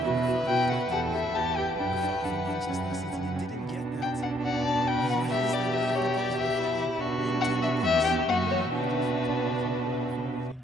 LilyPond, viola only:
\new Staff \with { instrumentName = "Viola" } { \time 4/4 \key b \minor \tempo 4 = 138 fis'8 fis'8 fis'8 fis'8 g'8 g'8 g'8 g'8 | d'8 d'8 d'8 d'8 cis'8 cis'8 cis'8 cis'8 | d'1 | g'1 |
d'2 b4 ais4 | d'2.~ d'8 r8 | }